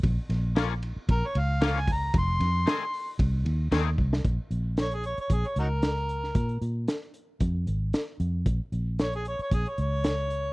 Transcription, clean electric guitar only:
X:1
M:4/4
L:1/8
Q:"Swing 16ths" 1/4=114
K:Bbm
V:1 name="Clean electric guitar"
z2 [F,B,DF] z3 [F,B,DF] z | z2 [E,=A,C^G] z3 [E,A,CG] z | z8 | z8 |
z8 |]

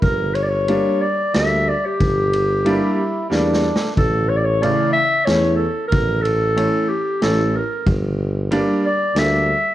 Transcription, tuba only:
X:1
M:3/4
L:1/8
Q:1/4=92
K:none
V:1 name="Tuba" clef=bass
G,,,4 D,,2 | G,,,4 E,,2 | A,,,4 E,,2 | A,,,4 A,,,2 |
G,,,4 D,,2 |]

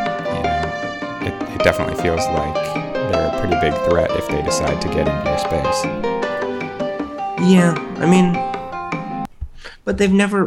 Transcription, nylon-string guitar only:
X:1
M:4/4
L:1/8
Q:1/4=156
K:Cm
V:1 name="Nylon-string guitar"
f d f4- f z | e2 f e2 d2 c | =e e f e2 d2 c | d2 e d2 c2 B |
=B6 z2 | z8 |]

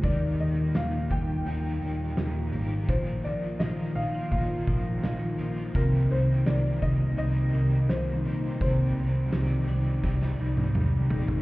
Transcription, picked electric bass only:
X:1
M:4/4
L:1/8
Q:1/4=84
K:Cm
V:1 name="Picked electric bass" clef=bass
E,, E,, E,, E,, E,, E,, E,, A,,, | B,,, B,,, B,,, B,,, B,,, B,,, B,,, B,,, | C,, C,, C,, C,, C,, C,, C,, B,,, | C,, C,, C,, C,, C,, C,, C,, B,,, |]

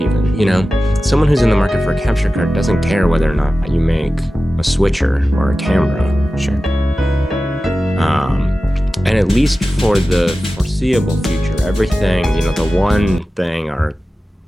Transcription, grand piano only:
X:1
M:4/4
L:1/8
Q:1/4=91
K:G#m
V:1 name="Grand piano"
z2 [Gc]2 [Gd] [Fd]3 | [EB]2 z6 | z [Fd]3 [Ec] [DB] [Ec] [Ae]- | [Ae]4- [Ae] z3 |
z2 [Gc]2 [Gd] [Bg]3 |]
V:2 name="Grand piano" clef=bass
[D,G,B,]6- [D,G,B,] [E,G,B,]- | [E,G,B,]6- [E,G,B,] z | [E,G,C] z6 [F,A,C]- | [F,A,C]6- [F,A,C] z |
z [D,G,B,]6 [E,G,B,] |]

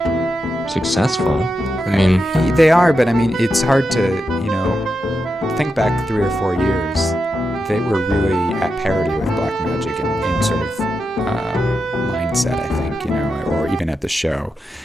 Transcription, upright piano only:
X:1
M:3/4
L:1/16
Q:1/4=156
K:Em
V:1 name="Upright piano" clef=bass
[E,,C,E,A,E]2 z2 [E,,C,E,A,E]2 z2 [E,,C,E,A,E]2 z2 | [F,,C,F,A,F]2 z2 [C,,C,F,A,F]2 z2 [F,,C,F,A,F]2 z2 | [B,,,B,,^D,F,B,F]2 z2 [F,,,F,,D,F,B,F]2 z2 [B,,,B,,D,F,B,F]2 z2 | [E,,E,G,B,G]2 z2 [B,,,B,,E,G,B,G]2 z2 [E,,E,G,B,G]2 z2 |
[A,,,A,,E,A,CA]2 z2 [E,,,E,,E,A,CA]2 z2 [A,,,A,,E,A,CA]2 z2 | [B,,,B,,^D,A,B,F]2 z2 [F,,,F,,D,A,B,F]2 z2 [B,,,B,,D,A,B,F]2 z2 | [E,,E,G,B,G]2 z2 [B,,,B,,E,G,B,G]2 z2 [E,,E,G,B,G]2 z2 | [D,,D,E,A,DF]2 z2 [A,,,A,,E,A,DF]2 z2 [D,,D,E,A,DF]2 z/2 F,,,/2 G,,,/2 ^G,,,/2 |
[A,,,A,,E,A,CA]2 z2 [E,,,E,,E,A,CA]2 z2 [A,,,A,,E,A,CA]2 z/2 F,,,/2 G,,,/2 ^G,,,/2 | [A,,,A,,F,A,CA]2 z2 [A,,,A,,F,A,CA]2 z2 [A,,,A,,F,A,CA]2 z2 | [B,,,B,,E,G,B,G]2 z2 [B,,,B,,E,G,B,G]2 z2 [B,,,B,,^D,F,B,F]2 z2 | [D,,D,E,A,E]2 z2 [A,,,A,,D,E,A,E]2 z2 [D,,D,E,A,E]2 z2 |]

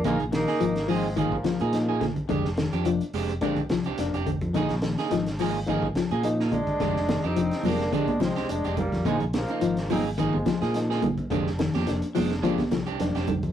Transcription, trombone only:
X:1
M:4/4
L:1/16
Q:"Swing 16ths" 1/4=106
K:Fdor
V:1 name="Trombone"
B,2 E4 C2 B,6 z2 | z16 | z12 z2 D2- | D3 E3 D2 D2 C2 D2 B,2 |
A,2 B,4 E2 A,6 z2 | z16 |]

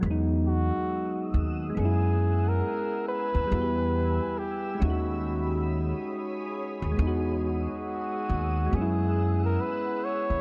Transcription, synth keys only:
X:1
M:4/4
L:1/8
Q:"Swing 16ths" 1/4=69
K:Elyd
V:1 name="Synth keys"
[F,G,B,D]4 [G,B,CE]4 | [=G,B,EF=G]3 [^G,CDF]4- [G,CDF] | [G,B,DF]4 [G,B,CE]4 |]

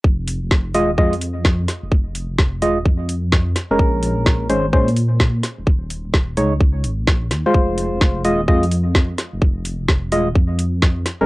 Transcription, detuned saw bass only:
X:1
M:4/4
L:1/16
Q:"Swing 16ths" 1/4=128
K:Fm
V:1 name="Detuned saw bass" clef=bass
F,,,3 F,,,3 E,,,2 F,,6 z F,,, | F,,,3 F,,,3 E,,,2 F,,6 z F,,, | B,,,3 B,,,3 A,,,2 B,,6 z E,,, | E,,,3 E,,,3 D,,4 A,,, B,,,3 E,, z |
F,,,3 F,,,3 E,,,2 F,,6 z F,,, | F,,,3 F,,,3 E,,,2 F,,6 z F,,, |]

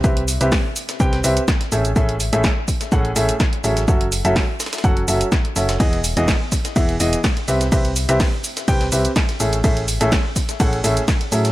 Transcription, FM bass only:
X:1
M:4/4
L:1/16
Q:"Swing 16ths" 1/4=125
K:Alyd
V:1 name="FM bass" clef=bass
=C,,3 C,, z4 C,,2 C,, z3 A,,,2 | A,,,3 A,,, z4 A,,,2 A,,, z3 A,,,2 | F,,,3 F,,, z4 F,,,2 F,,, z3 F,,,2 | E,,,3 E,,, z4 E,,,2 E,,, z3 =C,,2 |
=C,,3 C,, z4 C,,2 C,, z3 A,,,2 | A,,,3 A,,, z4 A,,,2 A,,, z3 A,,2 |]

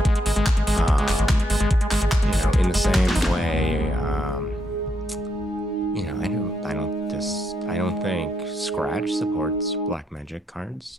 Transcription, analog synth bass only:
X:1
M:4/4
L:1/16
Q:1/4=145
K:G#m
V:1 name="Analog synth bass" clef=bass
z2 G,,, G,,, z G,,, G,,, G,,, z2 F,,, G,,, z2 G,,, G,,, | z2 G,,, G,,, z G,,, G,,, G,,, z2 F,,, G,,, z2 G,,, G,,, | z16 | z16 |
z16 | z16 |]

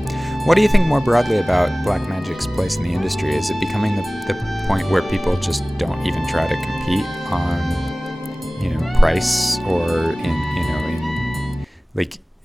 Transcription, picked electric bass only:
X:1
M:4/4
L:1/16
Q:1/4=82
K:Clyd
V:1 name="Picked electric bass" clef=bass
C,,6- C,, z D,,2 C,, z2 B,,, _A,,,2 | G,,,6- G,,, z A,,,2 G,,, z2 F,,, ^C,,2 | C,,6- C,, z D,,2 C,, z4 B,,, | B,,,6- B,,, z D,,2 C,, z2 B,,, ^C,,2 |]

